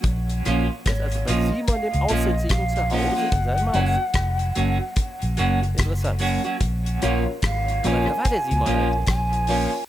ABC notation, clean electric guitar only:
X:1
M:4/4
L:1/16
Q:"Swing 16ths" 1/4=73
K:Bbm
V:1 name="Clean electric guitar"
z2 [F,B,DF] z3 [F,B,DF] z3 [F,B,DF] z3 [F,B,DF] [F,B,DF] | z2 [G,B,DG] z3 [G,B,DG] z3 [G,B,DG] z3 [G,B,DG] [G,B,DG] | z2 [F,B,DF] z3 [F,B,DF] z3 [F,B,DF] z3 [F,B,DF] z |]